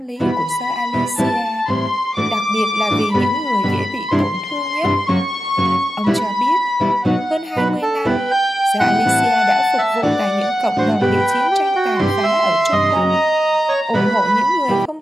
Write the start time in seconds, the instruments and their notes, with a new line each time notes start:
0.20 nylon-string guitar E2 B2 E3 G3 B3 E4, violin section B5
0.93 nylon-string guitar E2 B2 E3 G3 B3 E4
1.18 nylon-string guitar A2 E3 G3 C4 E4, violin section A5
1.67 nylon-string guitar A2 E3 G3 C4 E4, violin section C6
2.16 nylon-string guitar A2 E3 A3 D4 F#4, violin section D6
2.90 nylon-string guitar A2 E3 A3 D4 F#4
3.14 nylon-string guitar G2 B2 D3 G3 B3 G4, violin section B5
3.63 nylon-string guitar G2 B2 D3 G3 B3 G4
4.11 nylon-string guitar G2 C3 E3 G3 D4 E4, violin section C6
4.83 nylon-string guitar G2 C3 E3 G3 D4 E4
5.08 nylon-string guitar F#2 C#3 F#3 A#3 C#4 F#4, violin section C#6
5.57 nylon-string guitar F#2 C#3 F#3 A#3 C#4 F#4
6.06 nylon-string guitar B2 E3 G3 B3 E4, violin section B5
6.80 nylon-string guitar B2 E3 G3 B3 E4
7.05 nylon-string guitar B2 F#3 B3 D#4 F#4, violin section F#5
7.55 nylon-string guitar B2 F#3 B3 D#4 F#4, bandoneon B4
7.82 bandoneon A4
8.05 nylon-string guitar E2 B2 E3 G3 B3 E4, bandoneon B4, violin section G5
8.31 bandoneon G5
8.80 nylon-string guitar E2 B2 E3 G3 B3 E4, bandoneon F#5
9.05 nylon-string guitar A2 E3 G3 C4 E4, violin section A5
9.79 bandoneon E5
10.03 nylon-string guitar A2 E3 A3 D4 F#4, bandoneon D5, violin section F#5
10.76 nylon-string guitar A2 E3 A3 D4 F#4, bandoneon C5
11.00 nylon-string guitar G2 B2 D3 G3 B3 G4, bandoneon B4, violin section G5
11.51 bandoneon G4
11.76 bandoneon F#4
11.99 nylon-string guitar G2 C3 E3 G3 D4 E4, bandoneon G4, violin section C6
12.23 bandoneon E5
12.72 nylon-string guitar G2 C3 E3 G3 D4 E4, bandoneon D#5
12.95 nylon-string guitar F#2 C#3 F#3 A#3 C#4 F#4, violin section A#5
13.69 bandoneon C#5
13.94 nylon-string guitar B2 E3 G3 B3 E4, bandoneon B4, violin section B5
14.68 nylon-string guitar B2 E3 G3 B3 E4, bandoneon G4